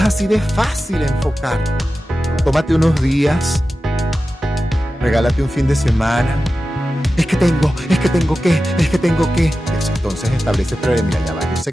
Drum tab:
HH |xx-xxx-xxx-xxx-x|xx-xxx-xxx-xxx-x|----------------|xx-xxx-xxx-xxx-x|
SH |----------------|----------------|----------------|----------------|
CP |----x-------x---|----x-------x---|----------------|----------------|
SD |----------------|----------------|o---o---o---o---|o---o---o---o---|
BD |o---o---o---o---|o---o---o---o---|o---o---o---o---|o---o---o---o---|

HH |xx-xxx-xxx-xxx-x|
SH |xxxxxxxxxxxxxxxx|
CP |----------------|
SD |o---o---o---o---|
BD |o---o---o---o---|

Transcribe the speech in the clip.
así de fácil enfocarte. Tómate unos días, regálate un fin de semana. Es que tengo, es que tengo que, es que tengo que. Entonces estableces prioridad. Mira, ya va. Yo sé